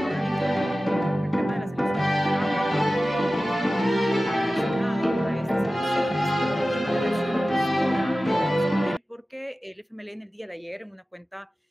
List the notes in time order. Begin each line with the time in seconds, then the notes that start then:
Already playing: F#4
0.10 G1 G2 B3 D4 G4
0.41 G3 D4 F4 B4
0.56 B1
0.86 A1 G3 D4 F4 B4
0.95 G3 D4 F4 B4
1.02 G1
1.32 B1 G3 D4 F4 B4
1.39 G3 D4 F4 G4
1.48 F1
1.78 F#1 G3 D4 F4 B4
1.94 G1 G2 B3 D4 G4
2.25 G3 D4 F4 B4
2.41 A1 G4
2.71 G1 G3 D4 F4 A4 B4
2.80 G3 D4 F4 B4
2.87 D2 D4 F4 B4
3.18 G3 D4 F4 B4
3.26 G3 D4 F4 B4
3.33 A#1 D4 F4 A4
3.63 B1 G3 D4 F4 B4
3.79 C2 C3 E4 G4 A#4
4.10 G3 C4 E4 A4 A#4
4.25 A#1 G4
4.56 D2 G3 C4 E4 F4 A#4
4.65 G3 C4 E4 A#4
4.73 C2 C3 G3 A#3 E4
5.03 E2 G3 C4 E4 A#4
5.11 G3 C4 E4 A#4
5.18 D#1
5.48 E1 G3 C4 E4 A#4
5.64 F1 C4 F4 G#4
5.95 G#3 C4 F4 C5
6.11 G1 C4 F4 G#4
6.40 F1 G#3 C4 F4 C5
6.50 G#3 C4 F4 D5
6.56 G#1 F4 G#4 C5
6.86 F1 G#3 C4 F4 C5
6.95 G#3 C4 F4 B4
7.02 F2
7.33 G#3 C4 F4 C5
7.48 G1 G2 C4 E4 G4
7.80 G3 C4 E4 C5
7.94 B1
8.25 A1 G3 C4 E4 A4 B4
8.34 G3 C4 E4 D5
8.41 G1 G2 D4 F4 B4
8.71 C2 G3 D4 F4 B4
8.79 G3 D4 F4 D5
8.88 A#1